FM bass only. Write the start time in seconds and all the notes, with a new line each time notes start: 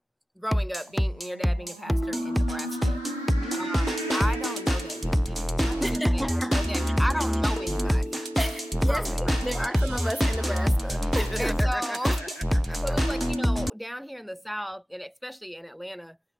4.21 E1
5.03 E1
5.26 E1
5.59 E1
6.18 E1
6.28 E2
6.64 D2
6.98 D2
7.67 G1
7.90 E1
8.72 E1
8.95 E1
9.28 E1
9.87 E1
9.98 E2
10.33 D2
10.67 F#1
10.90 E1
11.36 E1
11.59 E1
12.41 E1
12.64 E1
12.98 E1
13.56 E1